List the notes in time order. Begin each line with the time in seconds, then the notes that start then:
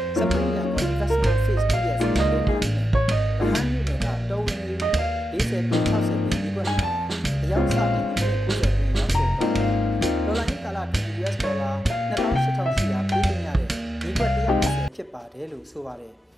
Already playing: F2 C5
0.16 F#3 A#3 C#4 F4 A#4
0.30 D#2, kick, ride
0.34 G#4
0.65 C#4
0.77 C#2, kick, hi-hat pedal, ride
0.82 F4
1.10 A#4
1.22 G#1 C5, kick, ride
1.57 D#5
1.69 A#1, kick, hi-hat pedal, ride
1.73 F5
2.00 G#3 A#3 D#4 F4, ride
2.04 D5
2.15 C#2, kick, snare, ride
2.20 D#5
2.47 G#4, muted upright bass stroke, kick
2.62 A1, kick, hi-hat pedal, ride
2.93 C#5, kick
3.08 G#1 D#5, kick, ride
3.41 G#3 A#3 D#4 F4
3.54 C#2, kick, hi-hat pedal, ride
3.87 ride
4.00 A#1, kick, ride
4.46 F2, kick, hi-hat pedal, ride
4.80 D#5, ride
4.93 D#2, kick, ride
4.98 F5
5.39 A#2, kick, hi-hat pedal, ride
5.71 F3 A#3 C4 D#4, snare
5.86 G#2, kick, ride
6.31 G2, kick, hi-hat pedal, ride
6.64 G#5, snare
6.77 F2, kick, ride
6.83 A5
7.09 snare
7.24 C#2, kick, hi-hat pedal, ride
7.55 G#3 C4 C#4 F4
7.70 A#1, kick, ride
7.76 F5
8.02 muted upright bass stroke
8.16 G#1, kick, hi-hat pedal, ride
8.21 C5
8.49 snare
8.63 G1, kick, ride
8.95 snare
9.09 F1, kick, hi-hat pedal, ride
9.15 A#5
9.39 G#2 A#3 C4 D#4 F4, muted upright bass stroke, ride
9.55 G#1, kick, ride
9.60 F5
10.01 D#2 A#3 C4 D#4 F4, kick, hi-hat pedal, ride
10.34 snare
10.47 F2, kick, ride
10.94 G#2, kick, hi-hat pedal, ride
11.26 ride
11.39 G2, kick, ride
11.44 C#5
11.85 A#2, kick, hi-hat pedal, ride
11.90 F5
12.17 A#3 C4 E4 G4, muted upright bass stroke, ride
12.31 C3, kick
12.36 G5
12.66 E5
12.77 G2, kick, hi-hat pedal, ride
13.09 G5, ride
13.23 F2, kick, ride
13.55 kick
13.70 D#2, kick, hi-hat pedal, ride
14.01 ride
14.15 C2, kick, ride
14.20 F5
14.48 G#3 C4 D#4 G4
14.62 C#2, kick, hi-hat pedal, ride
14.66 G#5